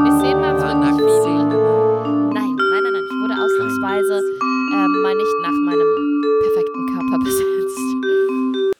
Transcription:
Already playing: D#2 D3 D4 G4
0.20 G4
0.72 D4
0.99 A#2 A3 D4 A4
1.25 D4
1.51 A4
2.05 D4
2.32 C4
2.58 G4 F6
3.11 C4
3.37 G4
3.63 C4
3.89 G4
4.41 C4 D6
4.68 D4
4.94 A4
5.46 D4
5.71 A4
5.97 D4
6.23 A4
6.75 C4
7.01 C4
7.26 G4
7.77 C4
8.03 G4
8.29 C4
8.54 G4

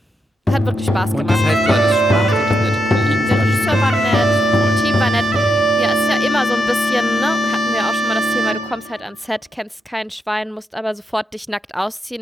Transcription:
0.47 D2 A2, frame drum
0.88 frame drum
1.08 frame drum
1.29 C5, frame drum
1.49 E5
1.66 D5 F#5, frame drum
1.70 D5
1.90 C5
2.10 B4, frame drum
2.28 A4 D5, frame drum
2.33 A4
2.50 frame drum
2.91 frame drum
3.31 frame drum
3.52 frame drum
3.68 C5 D5, frame drum
3.90 E5 F#5
4.13 D5, frame drum
4.33 frame drum
4.53 frame drum
4.94 frame drum
5.14 frame drum
5.32 D2 A2 D5 E5, frame drum
5.36 D5

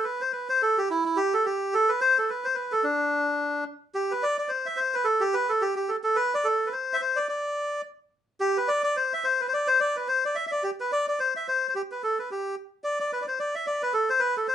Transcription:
0.04 B4
0.21 C5
0.32 B4
0.49 C5
0.62 A4
0.78 G4
0.90 E4
1.05 E4
1.16 G4
1.34 A4
1.45 G4
1.74 A4
1.89 B4
2.01 C5
2.18 A4
2.30 B4
2.44 C5
2.55 B4
2.72 A4
2.83 D4
3.95 G4
4.11 B4
4.23 D5
4.38 D5
4.49 C5
4.66 E5
4.76 C5
4.94 B4
5.04 A4
5.20 G4
5.34 B4
5.49 A4
5.61 G4
5.76 G4
5.88 A4
6.04 A4
6.16 B4
6.34 D5
6.44 A4
6.66 B4
6.73 C5
6.93 E5
7.01 C5
7.16 D5
7.29 D5
8.40 G4
8.57 B4
8.68 D5
8.84 D5
8.96 C5
9.13 E5
9.24 C5
9.41 B4
9.48 C5
9.53 D5
9.68 C5
9.80 D5
9.96 B4
10.08 C5
10.25 D5
10.35 E5
10.47 E5
10.52 D5
10.64 G4
10.80 B4
10.92 D5
11.09 D5
11.20 C5
11.36 E5
11.48 C5
11.69 C5
11.75 G4
11.91 B4
12.03 A4
12.19 B4
12.31 G4
12.84 D5
13.00 D5
13.13 B4
13.22 D5
13.28 C5
13.39 D5
13.55 E5
13.67 D5
13.82 B4
13.93 A4
14.10 C5
14.20 B4
14.37 A4
14.48 C5

